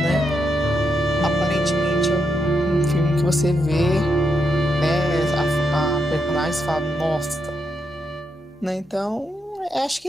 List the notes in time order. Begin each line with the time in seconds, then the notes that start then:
Already playing: G2 D3 B3 D4 E5
0.07 D2 C3 F4
0.12 D#5
0.32 D5
0.63 A2
1.19 F3
2.44 D3
3.71 D2
3.77 A2
3.82 D3 C4 F4 D5
3.89 C4
3.94 F4
4.00 A4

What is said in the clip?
né? Aparentemente é um filme que você vê né, a, a personagem fala, nossa. Né? Então, acho que